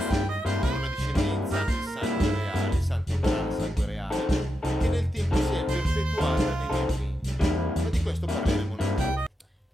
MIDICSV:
0, 0, Header, 1, 5, 480
1, 0, Start_track
1, 0, Tempo, 522193
1, 575, Time_signature, 4, 2, 24, 8
1, 8517, End_track
2, 0, Start_track
2, 0, Title_t, "Harmonica"
2, 0, Program_c, 0, 22
2, 0, Note_on_c, 0, 72, 83
2, 101, Note_on_c, 0, 79, 85
2, 115, Note_off_c, 0, 72, 0
2, 253, Note_off_c, 0, 79, 0
2, 263, Note_on_c, 0, 75, 78
2, 414, Note_off_c, 0, 75, 0
2, 418, Note_on_c, 0, 72, 83
2, 572, Note_off_c, 0, 72, 0
2, 584, Note_on_c, 0, 72, 84
2, 1046, Note_off_c, 0, 72, 0
2, 1399, Note_on_c, 0, 63, 67
2, 1399, Note_on_c, 0, 67, 67
2, 1399, Note_on_c, 0, 70, 95
2, 1478, Note_off_c, 0, 63, 0
2, 1481, Note_off_c, 0, 67, 0
2, 1556, Note_on_c, 0, 72, 85
2, 1570, Note_off_c, 0, 70, 0
2, 1702, Note_off_c, 0, 72, 0
2, 1713, Note_on_c, 0, 70, 80
2, 1877, Note_on_c, 0, 64, 97
2, 1891, Note_off_c, 0, 70, 0
2, 2488, Note_off_c, 0, 64, 0
2, 5233, Note_on_c, 0, 72, 90
2, 5379, Note_off_c, 0, 72, 0
2, 5391, Note_on_c, 0, 72, 95
2, 5538, Note_off_c, 0, 72, 0
2, 5555, Note_on_c, 0, 72, 91
2, 5714, Note_on_c, 0, 65, 100
2, 5728, Note_off_c, 0, 72, 0
2, 6325, Note_off_c, 0, 65, 0
2, 8271, Note_on_c, 0, 79, 95
2, 8416, Note_off_c, 0, 79, 0
2, 8425, Note_on_c, 0, 75, 82
2, 8517, Note_off_c, 0, 75, 0
2, 8517, End_track
3, 0, Start_track
3, 0, Title_t, "Clean electric guitar"
3, 0, Program_c, 1, 27
3, 0, Note_on_c, 1, 48, 82
3, 0, Note_on_c, 1, 55, 70
3, 0, Note_on_c, 1, 58, 93
3, 0, Note_on_c, 1, 64, 96
3, 190, Note_off_c, 1, 64, 0
3, 194, Note_off_c, 1, 58, 0
3, 195, Note_off_c, 1, 55, 0
3, 197, Note_off_c, 1, 48, 0
3, 411, Note_on_c, 1, 58, 84
3, 413, Note_on_c, 1, 64, 91
3, 415, Note_on_c, 1, 55, 81
3, 420, Note_on_c, 1, 48, 68
3, 669, Note_off_c, 1, 58, 0
3, 670, Note_off_c, 1, 64, 0
3, 671, Note_off_c, 1, 55, 0
3, 673, Note_off_c, 1, 48, 0
3, 1052, Note_on_c, 1, 55, 85
3, 1053, Note_on_c, 1, 48, 83
3, 1058, Note_on_c, 1, 58, 96
3, 1061, Note_on_c, 1, 64, 92
3, 1424, Note_off_c, 1, 48, 0
3, 1424, Note_off_c, 1, 55, 0
3, 1427, Note_off_c, 1, 58, 0
3, 1429, Note_off_c, 1, 64, 0
3, 1852, Note_on_c, 1, 64, 96
3, 1853, Note_on_c, 1, 58, 96
3, 1864, Note_on_c, 1, 48, 71
3, 1864, Note_on_c, 1, 55, 83
3, 2110, Note_off_c, 1, 64, 0
3, 2111, Note_off_c, 1, 58, 0
3, 2116, Note_off_c, 1, 48, 0
3, 2116, Note_off_c, 1, 55, 0
3, 2329, Note_on_c, 1, 64, 82
3, 2332, Note_on_c, 1, 58, 85
3, 2338, Note_on_c, 1, 48, 68
3, 2338, Note_on_c, 1, 55, 79
3, 2492, Note_off_c, 1, 64, 0
3, 2493, Note_off_c, 1, 58, 0
3, 2496, Note_off_c, 1, 55, 0
3, 2497, Note_off_c, 1, 48, 0
3, 2968, Note_on_c, 1, 53, 80
3, 2972, Note_on_c, 1, 60, 87
3, 2976, Note_on_c, 1, 63, 90
3, 2976, Note_on_c, 1, 69, 95
3, 3342, Note_off_c, 1, 53, 0
3, 3344, Note_off_c, 1, 60, 0
3, 3346, Note_off_c, 1, 63, 0
3, 3346, Note_off_c, 1, 69, 0
3, 3772, Note_on_c, 1, 63, 89
3, 3774, Note_on_c, 1, 69, 98
3, 3776, Note_on_c, 1, 60, 73
3, 3783, Note_on_c, 1, 53, 82
3, 4030, Note_off_c, 1, 63, 0
3, 4031, Note_off_c, 1, 69, 0
3, 4032, Note_off_c, 1, 60, 0
3, 4035, Note_off_c, 1, 53, 0
3, 4253, Note_on_c, 1, 69, 87
3, 4258, Note_on_c, 1, 63, 88
3, 4263, Note_on_c, 1, 60, 79
3, 4264, Note_on_c, 1, 53, 73
3, 4510, Note_off_c, 1, 69, 0
3, 4512, Note_off_c, 1, 63, 0
3, 4515, Note_off_c, 1, 60, 0
3, 4516, Note_off_c, 1, 53, 0
3, 4881, Note_on_c, 1, 53, 92
3, 4883, Note_on_c, 1, 60, 89
3, 4889, Note_on_c, 1, 63, 94
3, 4890, Note_on_c, 1, 69, 105
3, 5258, Note_off_c, 1, 53, 0
3, 5258, Note_off_c, 1, 60, 0
3, 5262, Note_off_c, 1, 63, 0
3, 5262, Note_off_c, 1, 69, 0
3, 5678, Note_on_c, 1, 69, 96
3, 5683, Note_on_c, 1, 63, 91
3, 5692, Note_on_c, 1, 60, 83
3, 5694, Note_on_c, 1, 53, 82
3, 5942, Note_off_c, 1, 69, 0
3, 5944, Note_off_c, 1, 63, 0
3, 5948, Note_off_c, 1, 60, 0
3, 5950, Note_off_c, 1, 53, 0
3, 6154, Note_on_c, 1, 69, 97
3, 6161, Note_on_c, 1, 63, 88
3, 6166, Note_on_c, 1, 60, 80
3, 6168, Note_on_c, 1, 53, 72
3, 6322, Note_off_c, 1, 69, 0
3, 6326, Note_off_c, 1, 63, 0
3, 6329, Note_off_c, 1, 60, 0
3, 6330, Note_off_c, 1, 53, 0
3, 6796, Note_on_c, 1, 48, 88
3, 6796, Note_on_c, 1, 55, 86
3, 6801, Note_on_c, 1, 58, 81
3, 6805, Note_on_c, 1, 64, 97
3, 7173, Note_off_c, 1, 48, 0
3, 7173, Note_off_c, 1, 55, 0
3, 7176, Note_off_c, 1, 58, 0
3, 7178, Note_off_c, 1, 64, 0
3, 7612, Note_on_c, 1, 64, 97
3, 7614, Note_on_c, 1, 55, 84
3, 7618, Note_on_c, 1, 48, 82
3, 7618, Note_on_c, 1, 58, 89
3, 7867, Note_off_c, 1, 64, 0
3, 7868, Note_off_c, 1, 55, 0
3, 7870, Note_off_c, 1, 48, 0
3, 7870, Note_off_c, 1, 58, 0
3, 8077, Note_on_c, 1, 64, 86
3, 8085, Note_on_c, 1, 58, 91
3, 8087, Note_on_c, 1, 48, 76
3, 8088, Note_on_c, 1, 55, 75
3, 8339, Note_off_c, 1, 64, 0
3, 8343, Note_off_c, 1, 58, 0
3, 8344, Note_off_c, 1, 48, 0
3, 8345, Note_off_c, 1, 55, 0
3, 8517, End_track
4, 0, Start_track
4, 0, Title_t, "Fingered electric bass"
4, 0, Program_c, 2, 33
4, 97, Note_on_c, 2, 43, 86
4, 343, Note_off_c, 2, 43, 0
4, 414, Note_on_c, 2, 43, 89
4, 536, Note_off_c, 2, 43, 0
4, 580, Note_on_c, 2, 36, 83
4, 825, Note_off_c, 2, 36, 0
4, 902, Note_on_c, 2, 36, 88
4, 1021, Note_off_c, 2, 36, 0
4, 1058, Note_on_c, 2, 43, 93
4, 1304, Note_off_c, 2, 43, 0
4, 1388, Note_on_c, 2, 43, 88
4, 1505, Note_off_c, 2, 43, 0
4, 1544, Note_on_c, 2, 46, 91
4, 1788, Note_off_c, 2, 46, 0
4, 1860, Note_on_c, 2, 46, 81
4, 1980, Note_off_c, 2, 46, 0
4, 2020, Note_on_c, 2, 43, 88
4, 2265, Note_off_c, 2, 43, 0
4, 2338, Note_on_c, 2, 43, 81
4, 2459, Note_off_c, 2, 43, 0
4, 2498, Note_on_c, 2, 29, 89
4, 2744, Note_off_c, 2, 29, 0
4, 2821, Note_on_c, 2, 29, 87
4, 2941, Note_off_c, 2, 29, 0
4, 2980, Note_on_c, 2, 33, 95
4, 3225, Note_off_c, 2, 33, 0
4, 3293, Note_on_c, 2, 33, 81
4, 3416, Note_off_c, 2, 33, 0
4, 3461, Note_on_c, 2, 33, 89
4, 3826, Note_off_c, 2, 33, 0
4, 3944, Note_on_c, 2, 36, 82
4, 4187, Note_off_c, 2, 36, 0
4, 4265, Note_on_c, 2, 36, 84
4, 4383, Note_off_c, 2, 36, 0
4, 4422, Note_on_c, 2, 29, 89
4, 4666, Note_off_c, 2, 29, 0
4, 4745, Note_on_c, 2, 29, 91
4, 4863, Note_off_c, 2, 29, 0
4, 4893, Note_on_c, 2, 36, 88
4, 5140, Note_off_c, 2, 36, 0
4, 5216, Note_on_c, 2, 36, 90
4, 5337, Note_off_c, 2, 36, 0
4, 5378, Note_on_c, 2, 39, 93
4, 5623, Note_off_c, 2, 39, 0
4, 5701, Note_on_c, 2, 39, 88
4, 5820, Note_off_c, 2, 39, 0
4, 5854, Note_on_c, 2, 36, 87
4, 6100, Note_off_c, 2, 36, 0
4, 6167, Note_on_c, 2, 36, 85
4, 6291, Note_off_c, 2, 36, 0
4, 6330, Note_on_c, 2, 36, 92
4, 6577, Note_off_c, 2, 36, 0
4, 6641, Note_on_c, 2, 36, 84
4, 6767, Note_off_c, 2, 36, 0
4, 6806, Note_on_c, 2, 40, 98
4, 7055, Note_off_c, 2, 40, 0
4, 7130, Note_on_c, 2, 40, 95
4, 7252, Note_off_c, 2, 40, 0
4, 7290, Note_on_c, 2, 40, 101
4, 7657, Note_off_c, 2, 40, 0
4, 7767, Note_on_c, 2, 43, 90
4, 8015, Note_off_c, 2, 43, 0
4, 8089, Note_on_c, 2, 43, 88
4, 8211, Note_off_c, 2, 43, 0
4, 8249, Note_on_c, 2, 36, 91
4, 8496, Note_off_c, 2, 36, 0
4, 8517, End_track
5, 0, Start_track
5, 0, Title_t, "Drums"
5, 96, Note_on_c, 9, 42, 73
5, 98, Note_on_c, 9, 36, 83
5, 111, Note_on_c, 9, 38, 98
5, 188, Note_off_c, 9, 42, 0
5, 190, Note_off_c, 9, 36, 0
5, 202, Note_off_c, 9, 38, 0
5, 423, Note_on_c, 9, 42, 59
5, 438, Note_on_c, 9, 38, 32
5, 515, Note_off_c, 9, 42, 0
5, 530, Note_off_c, 9, 38, 0
5, 576, Note_on_c, 9, 42, 81
5, 580, Note_on_c, 9, 36, 85
5, 591, Note_on_c, 9, 38, 29
5, 668, Note_off_c, 9, 42, 0
5, 672, Note_off_c, 9, 36, 0
5, 683, Note_off_c, 9, 38, 0
5, 905, Note_on_c, 9, 42, 59
5, 919, Note_on_c, 9, 38, 32
5, 997, Note_off_c, 9, 42, 0
5, 1011, Note_off_c, 9, 38, 0
5, 1058, Note_on_c, 9, 42, 75
5, 1062, Note_on_c, 9, 36, 80
5, 1073, Note_on_c, 9, 38, 114
5, 1150, Note_off_c, 9, 42, 0
5, 1154, Note_off_c, 9, 36, 0
5, 1165, Note_off_c, 9, 38, 0
5, 1387, Note_on_c, 9, 42, 54
5, 1401, Note_on_c, 9, 38, 33
5, 1479, Note_off_c, 9, 42, 0
5, 1493, Note_off_c, 9, 38, 0
5, 1542, Note_on_c, 9, 42, 80
5, 1543, Note_on_c, 9, 36, 84
5, 1557, Note_on_c, 9, 38, 33
5, 1634, Note_off_c, 9, 42, 0
5, 1635, Note_off_c, 9, 36, 0
5, 1649, Note_off_c, 9, 38, 0
5, 1868, Note_on_c, 9, 42, 59
5, 1883, Note_on_c, 9, 38, 32
5, 1960, Note_off_c, 9, 42, 0
5, 1974, Note_off_c, 9, 38, 0
5, 2023, Note_on_c, 9, 42, 82
5, 2024, Note_on_c, 9, 36, 81
5, 2037, Note_on_c, 9, 38, 101
5, 2115, Note_off_c, 9, 42, 0
5, 2116, Note_off_c, 9, 36, 0
5, 2129, Note_off_c, 9, 38, 0
5, 2349, Note_on_c, 9, 42, 65
5, 2363, Note_on_c, 9, 38, 34
5, 2440, Note_off_c, 9, 42, 0
5, 2455, Note_off_c, 9, 38, 0
5, 2501, Note_on_c, 9, 42, 87
5, 2503, Note_on_c, 9, 36, 86
5, 2593, Note_off_c, 9, 42, 0
5, 2595, Note_off_c, 9, 36, 0
5, 2822, Note_on_c, 9, 42, 53
5, 2837, Note_on_c, 9, 38, 29
5, 2914, Note_off_c, 9, 42, 0
5, 2928, Note_off_c, 9, 38, 0
5, 2980, Note_on_c, 9, 42, 82
5, 2982, Note_on_c, 9, 36, 82
5, 2995, Note_on_c, 9, 38, 103
5, 3072, Note_off_c, 9, 42, 0
5, 3074, Note_off_c, 9, 36, 0
5, 3087, Note_off_c, 9, 38, 0
5, 3303, Note_on_c, 9, 42, 61
5, 3317, Note_on_c, 9, 38, 32
5, 3395, Note_off_c, 9, 42, 0
5, 3409, Note_off_c, 9, 38, 0
5, 3463, Note_on_c, 9, 36, 84
5, 3463, Note_on_c, 9, 42, 94
5, 3555, Note_off_c, 9, 36, 0
5, 3555, Note_off_c, 9, 42, 0
5, 3788, Note_on_c, 9, 42, 62
5, 3803, Note_on_c, 9, 38, 33
5, 3880, Note_off_c, 9, 42, 0
5, 3895, Note_off_c, 9, 38, 0
5, 3943, Note_on_c, 9, 36, 81
5, 3946, Note_on_c, 9, 42, 79
5, 3961, Note_on_c, 9, 38, 101
5, 4035, Note_off_c, 9, 36, 0
5, 4038, Note_off_c, 9, 42, 0
5, 4053, Note_off_c, 9, 38, 0
5, 4269, Note_on_c, 9, 42, 57
5, 4284, Note_on_c, 9, 38, 36
5, 4361, Note_off_c, 9, 42, 0
5, 4376, Note_off_c, 9, 38, 0
5, 4422, Note_on_c, 9, 36, 89
5, 4423, Note_on_c, 9, 42, 75
5, 4514, Note_off_c, 9, 36, 0
5, 4515, Note_off_c, 9, 42, 0
5, 4743, Note_on_c, 9, 42, 52
5, 4758, Note_on_c, 9, 38, 31
5, 4835, Note_off_c, 9, 42, 0
5, 4850, Note_off_c, 9, 38, 0
5, 4899, Note_on_c, 9, 36, 91
5, 4903, Note_on_c, 9, 42, 82
5, 4918, Note_on_c, 9, 38, 110
5, 4991, Note_off_c, 9, 36, 0
5, 4995, Note_off_c, 9, 42, 0
5, 5010, Note_off_c, 9, 38, 0
5, 5225, Note_on_c, 9, 42, 60
5, 5240, Note_on_c, 9, 38, 34
5, 5317, Note_off_c, 9, 42, 0
5, 5332, Note_off_c, 9, 38, 0
5, 5378, Note_on_c, 9, 36, 90
5, 5382, Note_on_c, 9, 42, 84
5, 5470, Note_off_c, 9, 36, 0
5, 5474, Note_off_c, 9, 42, 0
5, 5706, Note_on_c, 9, 42, 60
5, 5720, Note_on_c, 9, 38, 33
5, 5798, Note_off_c, 9, 42, 0
5, 5812, Note_off_c, 9, 38, 0
5, 5856, Note_on_c, 9, 36, 82
5, 5856, Note_on_c, 9, 42, 88
5, 5871, Note_on_c, 9, 38, 97
5, 5948, Note_off_c, 9, 36, 0
5, 5948, Note_off_c, 9, 42, 0
5, 5963, Note_off_c, 9, 38, 0
5, 6180, Note_on_c, 9, 42, 64
5, 6195, Note_on_c, 9, 38, 34
5, 6272, Note_off_c, 9, 42, 0
5, 6287, Note_off_c, 9, 38, 0
5, 6334, Note_on_c, 9, 36, 83
5, 6334, Note_on_c, 9, 42, 91
5, 6349, Note_on_c, 9, 38, 30
5, 6426, Note_off_c, 9, 36, 0
5, 6426, Note_off_c, 9, 42, 0
5, 6441, Note_off_c, 9, 38, 0
5, 6657, Note_on_c, 9, 42, 62
5, 6672, Note_on_c, 9, 38, 33
5, 6749, Note_off_c, 9, 42, 0
5, 6764, Note_off_c, 9, 38, 0
5, 6811, Note_on_c, 9, 42, 92
5, 6812, Note_on_c, 9, 36, 86
5, 6825, Note_on_c, 9, 38, 116
5, 6903, Note_off_c, 9, 42, 0
5, 6904, Note_off_c, 9, 36, 0
5, 6917, Note_off_c, 9, 38, 0
5, 7132, Note_on_c, 9, 42, 69
5, 7147, Note_on_c, 9, 38, 33
5, 7224, Note_off_c, 9, 42, 0
5, 7239, Note_off_c, 9, 38, 0
5, 7291, Note_on_c, 9, 36, 82
5, 7292, Note_on_c, 9, 42, 88
5, 7306, Note_on_c, 9, 38, 32
5, 7383, Note_off_c, 9, 36, 0
5, 7384, Note_off_c, 9, 42, 0
5, 7398, Note_off_c, 9, 38, 0
5, 7616, Note_on_c, 9, 42, 65
5, 7631, Note_on_c, 9, 38, 34
5, 7708, Note_off_c, 9, 42, 0
5, 7723, Note_off_c, 9, 38, 0
5, 7772, Note_on_c, 9, 36, 85
5, 7776, Note_on_c, 9, 42, 83
5, 7790, Note_on_c, 9, 38, 116
5, 7864, Note_off_c, 9, 36, 0
5, 7868, Note_off_c, 9, 42, 0
5, 7882, Note_off_c, 9, 38, 0
5, 8094, Note_on_c, 9, 42, 65
5, 8109, Note_on_c, 9, 38, 33
5, 8186, Note_off_c, 9, 42, 0
5, 8201, Note_off_c, 9, 38, 0
5, 8251, Note_on_c, 9, 36, 80
5, 8252, Note_on_c, 9, 42, 84
5, 8267, Note_on_c, 9, 38, 33
5, 8343, Note_off_c, 9, 36, 0
5, 8344, Note_off_c, 9, 42, 0
5, 8359, Note_off_c, 9, 38, 0
5, 8517, End_track
0, 0, End_of_file